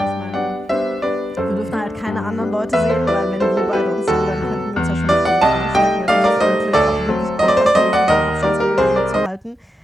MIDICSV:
0, 0, Header, 1, 2, 480
1, 0, Start_track
1, 0, Tempo, 681818
1, 2, Time_signature, 2, 2, 24, 8
1, 1922, Tempo, 671141
1, 5762, Tempo, 696056
1, 6562, End_track
2, 0, Start_track
2, 0, Title_t, "Grand piano"
2, 0, Program_c, 0, 0
2, 0, Note_on_c, 0, 43, 73
2, 0, Note_on_c, 0, 74, 78
2, 0, Note_on_c, 0, 79, 92
2, 226, Note_off_c, 0, 74, 0
2, 234, Note_off_c, 0, 43, 0
2, 236, Note_on_c, 0, 78, 88
2, 240, Note_off_c, 0, 79, 0
2, 240, Note_on_c, 0, 55, 47
2, 243, Note_on_c, 0, 59, 51
2, 244, Note_on_c, 0, 62, 52
2, 246, Note_on_c, 0, 74, 67
2, 384, Note_off_c, 0, 78, 0
2, 416, Note_off_c, 0, 55, 0
2, 418, Note_off_c, 0, 59, 0
2, 419, Note_off_c, 0, 62, 0
2, 470, Note_off_c, 0, 74, 0
2, 488, Note_on_c, 0, 55, 60
2, 489, Note_on_c, 0, 76, 106
2, 492, Note_on_c, 0, 62, 61
2, 493, Note_on_c, 0, 59, 60
2, 495, Note_on_c, 0, 72, 76
2, 661, Note_off_c, 0, 55, 0
2, 664, Note_off_c, 0, 59, 0
2, 664, Note_off_c, 0, 62, 0
2, 704, Note_off_c, 0, 76, 0
2, 715, Note_off_c, 0, 72, 0
2, 720, Note_on_c, 0, 74, 92
2, 723, Note_on_c, 0, 55, 50
2, 726, Note_on_c, 0, 59, 51
2, 727, Note_on_c, 0, 62, 57
2, 728, Note_on_c, 0, 71, 63
2, 897, Note_off_c, 0, 55, 0
2, 899, Note_off_c, 0, 59, 0
2, 900, Note_off_c, 0, 62, 0
2, 951, Note_off_c, 0, 71, 0
2, 963, Note_off_c, 0, 74, 0
2, 964, Note_on_c, 0, 72, 80
2, 965, Note_on_c, 0, 42, 74
2, 976, Note_on_c, 0, 69, 71
2, 1198, Note_off_c, 0, 42, 0
2, 1211, Note_on_c, 0, 57, 57
2, 1215, Note_on_c, 0, 62, 56
2, 1382, Note_off_c, 0, 57, 0
2, 1384, Note_off_c, 0, 62, 0
2, 1452, Note_on_c, 0, 43, 80
2, 1654, Note_off_c, 0, 72, 0
2, 1660, Note_off_c, 0, 69, 0
2, 1680, Note_off_c, 0, 43, 0
2, 1687, Note_on_c, 0, 55, 55
2, 1689, Note_on_c, 0, 59, 57
2, 1694, Note_on_c, 0, 62, 62
2, 1857, Note_off_c, 0, 55, 0
2, 1858, Note_off_c, 0, 59, 0
2, 1861, Note_off_c, 0, 62, 0
2, 1922, Note_on_c, 0, 76, 117
2, 1923, Note_on_c, 0, 40, 83
2, 1927, Note_on_c, 0, 71, 92
2, 2036, Note_off_c, 0, 71, 0
2, 2041, Note_on_c, 0, 72, 95
2, 2042, Note_off_c, 0, 76, 0
2, 2050, Note_on_c, 0, 69, 76
2, 2155, Note_off_c, 0, 40, 0
2, 2158, Note_off_c, 0, 69, 0
2, 2161, Note_off_c, 0, 72, 0
2, 2167, Note_on_c, 0, 74, 107
2, 2172, Note_on_c, 0, 55, 63
2, 2175, Note_on_c, 0, 59, 57
2, 2176, Note_on_c, 0, 71, 77
2, 2178, Note_on_c, 0, 64, 66
2, 2341, Note_off_c, 0, 55, 0
2, 2342, Note_off_c, 0, 59, 0
2, 2345, Note_off_c, 0, 64, 0
2, 2380, Note_off_c, 0, 74, 0
2, 2392, Note_off_c, 0, 71, 0
2, 2403, Note_on_c, 0, 72, 109
2, 2406, Note_on_c, 0, 55, 66
2, 2413, Note_on_c, 0, 64, 66
2, 2414, Note_on_c, 0, 59, 60
2, 2416, Note_on_c, 0, 69, 82
2, 2512, Note_off_c, 0, 69, 0
2, 2522, Note_off_c, 0, 72, 0
2, 2523, Note_on_c, 0, 69, 92
2, 2531, Note_on_c, 0, 66, 72
2, 2577, Note_off_c, 0, 55, 0
2, 2581, Note_off_c, 0, 64, 0
2, 2582, Note_off_c, 0, 59, 0
2, 2637, Note_on_c, 0, 71, 100
2, 2638, Note_off_c, 0, 66, 0
2, 2642, Note_off_c, 0, 69, 0
2, 2643, Note_on_c, 0, 59, 57
2, 2644, Note_on_c, 0, 55, 58
2, 2649, Note_on_c, 0, 67, 77
2, 2650, Note_on_c, 0, 64, 68
2, 2816, Note_off_c, 0, 55, 0
2, 2816, Note_off_c, 0, 59, 0
2, 2820, Note_off_c, 0, 64, 0
2, 2855, Note_off_c, 0, 71, 0
2, 2869, Note_off_c, 0, 67, 0
2, 2884, Note_on_c, 0, 69, 110
2, 2887, Note_on_c, 0, 39, 89
2, 2891, Note_on_c, 0, 66, 93
2, 3119, Note_off_c, 0, 39, 0
2, 3126, Note_off_c, 0, 66, 0
2, 3127, Note_on_c, 0, 54, 62
2, 3132, Note_on_c, 0, 59, 65
2, 3137, Note_on_c, 0, 66, 66
2, 3299, Note_off_c, 0, 54, 0
2, 3302, Note_off_c, 0, 59, 0
2, 3305, Note_off_c, 0, 66, 0
2, 3315, Note_off_c, 0, 69, 0
2, 3376, Note_on_c, 0, 40, 106
2, 3600, Note_off_c, 0, 40, 0
2, 3608, Note_on_c, 0, 74, 122
2, 3611, Note_on_c, 0, 55, 61
2, 3614, Note_on_c, 0, 59, 71
2, 3621, Note_on_c, 0, 64, 66
2, 3621, Note_on_c, 0, 71, 79
2, 3722, Note_off_c, 0, 71, 0
2, 3723, Note_off_c, 0, 74, 0
2, 3727, Note_on_c, 0, 78, 125
2, 3737, Note_on_c, 0, 74, 99
2, 3779, Note_off_c, 0, 55, 0
2, 3780, Note_off_c, 0, 59, 0
2, 3785, Note_off_c, 0, 64, 0
2, 3840, Note_off_c, 0, 74, 0
2, 3842, Note_on_c, 0, 81, 127
2, 3843, Note_off_c, 0, 78, 0
2, 3848, Note_on_c, 0, 36, 99
2, 3851, Note_on_c, 0, 75, 100
2, 4056, Note_off_c, 0, 81, 0
2, 4068, Note_off_c, 0, 75, 0
2, 4076, Note_off_c, 0, 36, 0
2, 4080, Note_on_c, 0, 79, 127
2, 4081, Note_on_c, 0, 55, 70
2, 4081, Note_on_c, 0, 57, 76
2, 4087, Note_on_c, 0, 63, 77
2, 4088, Note_on_c, 0, 75, 94
2, 4223, Note_off_c, 0, 79, 0
2, 4252, Note_off_c, 0, 55, 0
2, 4252, Note_off_c, 0, 57, 0
2, 4256, Note_off_c, 0, 63, 0
2, 4306, Note_off_c, 0, 75, 0
2, 4317, Note_on_c, 0, 77, 127
2, 4320, Note_on_c, 0, 55, 80
2, 4323, Note_on_c, 0, 57, 87
2, 4325, Note_on_c, 0, 63, 87
2, 4327, Note_on_c, 0, 74, 103
2, 4421, Note_off_c, 0, 74, 0
2, 4432, Note_on_c, 0, 74, 116
2, 4437, Note_off_c, 0, 77, 0
2, 4442, Note_on_c, 0, 70, 92
2, 4491, Note_off_c, 0, 55, 0
2, 4493, Note_off_c, 0, 57, 0
2, 4494, Note_off_c, 0, 63, 0
2, 4550, Note_off_c, 0, 70, 0
2, 4550, Note_on_c, 0, 75, 123
2, 4551, Note_on_c, 0, 55, 73
2, 4554, Note_off_c, 0, 74, 0
2, 4554, Note_on_c, 0, 72, 97
2, 4555, Note_on_c, 0, 57, 66
2, 4555, Note_on_c, 0, 63, 79
2, 4725, Note_off_c, 0, 55, 0
2, 4727, Note_off_c, 0, 57, 0
2, 4728, Note_off_c, 0, 63, 0
2, 4777, Note_off_c, 0, 72, 0
2, 4784, Note_on_c, 0, 38, 99
2, 4786, Note_on_c, 0, 74, 126
2, 4792, Note_off_c, 0, 75, 0
2, 4793, Note_on_c, 0, 69, 111
2, 5023, Note_off_c, 0, 38, 0
2, 5037, Note_on_c, 0, 54, 79
2, 5038, Note_on_c, 0, 57, 71
2, 5041, Note_on_c, 0, 60, 77
2, 5068, Note_off_c, 0, 74, 0
2, 5210, Note_off_c, 0, 54, 0
2, 5210, Note_off_c, 0, 57, 0
2, 5212, Note_off_c, 0, 60, 0
2, 5230, Note_off_c, 0, 69, 0
2, 5255, Note_on_c, 0, 75, 121
2, 5275, Note_on_c, 0, 54, 74
2, 5279, Note_on_c, 0, 57, 75
2, 5282, Note_on_c, 0, 60, 86
2, 5321, Note_on_c, 0, 74, 123
2, 5322, Note_off_c, 0, 75, 0
2, 5383, Note_on_c, 0, 72, 127
2, 5387, Note_off_c, 0, 74, 0
2, 5448, Note_on_c, 0, 74, 125
2, 5449, Note_off_c, 0, 54, 0
2, 5450, Note_off_c, 0, 72, 0
2, 5452, Note_off_c, 0, 57, 0
2, 5453, Note_off_c, 0, 60, 0
2, 5513, Note_on_c, 0, 75, 127
2, 5515, Note_off_c, 0, 74, 0
2, 5515, Note_on_c, 0, 54, 75
2, 5520, Note_on_c, 0, 57, 73
2, 5520, Note_on_c, 0, 72, 92
2, 5521, Note_on_c, 0, 60, 83
2, 5632, Note_off_c, 0, 72, 0
2, 5636, Note_off_c, 0, 75, 0
2, 5640, Note_on_c, 0, 78, 123
2, 5646, Note_on_c, 0, 74, 100
2, 5691, Note_off_c, 0, 54, 0
2, 5694, Note_off_c, 0, 57, 0
2, 5695, Note_off_c, 0, 60, 0
2, 5748, Note_on_c, 0, 75, 127
2, 5752, Note_on_c, 0, 39, 96
2, 5756, Note_off_c, 0, 74, 0
2, 5761, Note_off_c, 0, 78, 0
2, 5761, Note_on_c, 0, 70, 93
2, 5967, Note_off_c, 0, 75, 0
2, 5981, Note_off_c, 0, 70, 0
2, 5986, Note_off_c, 0, 39, 0
2, 5987, Note_on_c, 0, 74, 104
2, 5992, Note_on_c, 0, 51, 65
2, 5994, Note_on_c, 0, 55, 71
2, 5996, Note_on_c, 0, 58, 70
2, 5998, Note_on_c, 0, 70, 80
2, 6099, Note_off_c, 0, 70, 0
2, 6109, Note_on_c, 0, 70, 103
2, 6112, Note_off_c, 0, 74, 0
2, 6116, Note_on_c, 0, 67, 70
2, 6167, Note_off_c, 0, 51, 0
2, 6168, Note_off_c, 0, 55, 0
2, 6169, Note_off_c, 0, 58, 0
2, 6228, Note_off_c, 0, 67, 0
2, 6229, Note_on_c, 0, 72, 121
2, 6230, Note_on_c, 0, 36, 89
2, 6233, Note_off_c, 0, 70, 0
2, 6235, Note_on_c, 0, 68, 96
2, 6348, Note_off_c, 0, 68, 0
2, 6354, Note_off_c, 0, 72, 0
2, 6355, Note_on_c, 0, 74, 95
2, 6365, Note_on_c, 0, 70, 76
2, 6468, Note_off_c, 0, 36, 0
2, 6474, Note_off_c, 0, 70, 0
2, 6478, Note_off_c, 0, 74, 0
2, 6479, Note_on_c, 0, 51, 57
2, 6479, Note_on_c, 0, 75, 109
2, 6483, Note_on_c, 0, 56, 60
2, 6485, Note_on_c, 0, 60, 62
2, 6485, Note_on_c, 0, 72, 77
2, 6562, Note_off_c, 0, 51, 0
2, 6562, Note_off_c, 0, 56, 0
2, 6562, Note_off_c, 0, 60, 0
2, 6562, Note_off_c, 0, 72, 0
2, 6562, Note_off_c, 0, 75, 0
2, 6562, End_track
0, 0, End_of_file